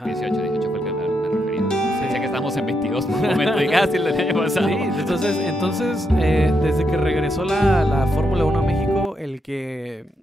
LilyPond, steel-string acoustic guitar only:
\new Staff \with { instrumentName = "Steel-string acoustic guitar" } { \time 3/4 \key d \major \tempo 4 = 119 << { fis'8 a8 e'8 a'8 e'8 a8 | e'16 g'16 b8 d'8 g'8 d'8 b8 | fis'8 a8 d'8 fis'8 d'8 a8 | g'8 b8 b16 d'16 g'4. |
fis'8 a8 e'8 fis'8 e'8 e'16 g'16 | g'8 b8 d'8 g'8 d'8 g'8 | } \\ { d,2. | g,2. | d,2. | g,2 fis,8 e,8 |
d,2. | g,2. | } >> }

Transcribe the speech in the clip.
18, 18 fue el que me refería. Pensé que estábamos en 22 por un momento. Y ah, el del año pasado. Sí, entonces, entonces eh, desde que regresó la, la Fórmula 1 a México, el que